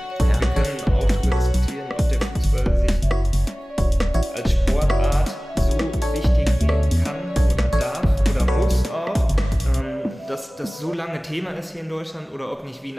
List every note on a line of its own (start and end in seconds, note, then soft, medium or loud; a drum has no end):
0.00 2.67 F#4 medium
0.00 2.67 F#5 medium
0.11 0.28 C#5 medium
0.20 0.52 B1 medium
0.20 0.30 D4 medium
0.20 0.30 A4 medium
0.20 0.30 C#5 medium
0.20 kick loud
0.20 open hi-hat loud
0.34 closed hi-hat medium
0.42 0.66 C#5 medium
0.42 cross-stick loud
0.42 snare medium
0.56 0.63 A1 medium
0.56 0.62 D4 medium
0.56 0.62 A4 medium
0.56 0.62 C#5 loud
0.56 closed hi-hat soft
0.65 open hi-hat loud
0.79 closed hi-hat medium
0.87 1.20 G1 loud
0.87 1.11 B4 medium
0.87 kick loud
1.01 closed hi-hat soft
1.09 snare medium
1.09 open hi-hat loud
1.23 1.52 B1 medium
1.23 closed hi-hat medium
1.32 1.47 F#4 loud
1.32 1.47 A4 medium
1.32 1.47 B4 medium
1.32 1.47 C#5 loud
1.32 1.51 C#5 medium
1.32 cross-stick loud
1.46 closed hi-hat soft
1.54 1.66 B1 medium
1.54 open hi-hat loud
1.68 snare soft
1.68 closed hi-hat medium
1.91 2.07 D5 medium
1.91 cross-stick medium
1.99 kick loud
1.99 open hi-hat loud
2.13 closed hi-hat medium
2.21 cross-stick loud
2.21 snare medium
2.35 kick medium
2.35 closed hi-hat soft
2.44 2.63 G1 medium
2.44 open hi-hat loud
2.58 closed hi-hat medium
2.66 2.99 D1 loud
2.66 9.84 C#4 medium
2.66 9.84 C#5 medium
2.66 2.85 D5 medium
2.66 kick loud
2.88 snare medium
2.88 open hi-hat loud
3.02 3.31 F#1 medium
3.02 3.19 E5 medium
3.02 closed hi-hat medium
3.11 3.21 E4 medium
3.11 3.21 F#4 medium
3.11 3.21 C#5 medium
3.11 cross-stick loud
3.25 closed hi-hat soft
3.33 3.45 F#1 medium
3.33 open hi-hat loud
3.47 snare soft
3.47 closed hi-hat medium
3.70 3.86 D5 medium
3.78 4.11 D1 medium
3.78 3.88 E4 medium
3.78 3.88 F#4 medium
3.78 3.88 C#5 medium
3.78 kick loud
3.78 open hi-hat loud
3.92 closed hi-hat medium
4.00 4.24 D5 medium
4.00 cross-stick loud
4.00 snare medium
4.14 4.21 A1 medium
4.14 4.20 E4 medium
4.14 4.20 F#4 medium
4.14 4.20 C#5 loud
4.14 closed hi-hat soft
4.23 open hi-hat loud
4.37 closed hi-hat medium
4.45 4.78 D1 loud
4.45 4.69 C#5 medium
4.45 kick loud
4.67 snare medium
4.67 open hi-hat loud
4.82 5.10 F#1 medium
4.82 closed hi-hat medium
4.90 5.05 E4 loud
4.90 5.05 F#4 medium
4.90 5.05 C#5 loud
4.90 5.09 D5 medium
4.90 cross-stick loud
5.04 closed hi-hat soft
5.12 5.24 F#1 medium
5.12 open hi-hat loud
5.26 snare soft
5.26 closed hi-hat medium
5.49 5.65 E5 loud
5.57 5.69 D1 medium
5.57 6.00 E4 medium
5.57 6.00 F#4 medium
5.57 6.00 C#5 medium
5.57 kick loud
5.57 open hi-hat loud
5.71 closed hi-hat medium
5.79 cross-stick loud
5.79 snare medium
5.93 kick medium
5.93 closed hi-hat medium
6.02 6.17 D4 medium
6.02 6.17 A4 medium
6.02 6.17 C#5 loud
6.02 open hi-hat loud
6.16 closed hi-hat medium
6.24 6.57 B1 loud
6.24 6.43 D5 loud
6.24 kick loud
6.47 snare medium
6.47 open hi-hat loud
6.61 6.89 D2 medium
6.61 6.77 E5 medium
6.61 closed hi-hat medium
6.69 6.79 D4 medium
6.69 6.79 A4 medium
6.69 6.79 C#5 medium
6.69 cross-stick loud
6.83 closed hi-hat soft
6.91 7.03 E2 medium
6.91 open hi-hat loud
7.05 snare soft
7.05 closed hi-hat medium
7.28 7.44 D5 medium
7.36 7.69 B1 medium
7.36 7.46 D4 medium
7.36 7.46 A4 medium
7.36 7.46 C#5 medium
7.36 kick loud
7.36 open hi-hat loud
7.50 closed hi-hat medium
7.59 7.82 D5 loud
7.59 cross-stick loud
7.59 snare medium
7.73 7.80 A1 medium
7.73 7.79 D4 loud
7.73 7.79 A4 medium
7.73 7.79 C#5 loud
7.73 closed hi-hat medium
7.81 open hi-hat loud
7.95 closed hi-hat medium
8.03 8.36 G1 loud
8.03 8.27 C#5 medium
8.03 kick loud
8.17 closed hi-hat soft
8.26 snare medium
8.26 open hi-hat loud
8.40 8.68 B1 medium
8.40 closed hi-hat medium
8.48 8.63 F#4 loud
8.48 8.63 A4 medium
8.48 8.63 B4 medium
8.48 8.63 C#5 loud
8.48 8.67 D5 medium
8.48 cross-stick loud
8.62 closed hi-hat soft
8.70 8.82 B1 medium
8.70 open hi-hat loud
8.85 snare soft
8.85 closed hi-hat medium
9.07 9.23 E5 medium
9.07 cross-stick medium
9.15 kick loud
9.15 open hi-hat loud
9.29 9.62 G1 medium
9.29 closed hi-hat medium
9.38 cross-stick loud
9.38 snare medium
9.52 kick medium
9.52 closed hi-hat medium
9.60 9.80 B1 loud
9.60 open hi-hat loud
9.74 closed hi-hat medium
9.82 10.94 B3 medium
9.82 10.94 B4 medium
9.82 10.01 D5 medium
9.97 closed hi-hat soft
10.05 snare medium
10.05 open hi-hat loud
10.19 10.35 E5 medium
10.19 closed hi-hat medium
10.27 shaker soft
10.41 closed hi-hat soft
10.50 open hi-hat medium
10.50 shaker medium
10.64 snare soft
10.64 closed hi-hat medium
10.64 shaker soft
10.72 shaker soft
10.86 10.94 D5 medium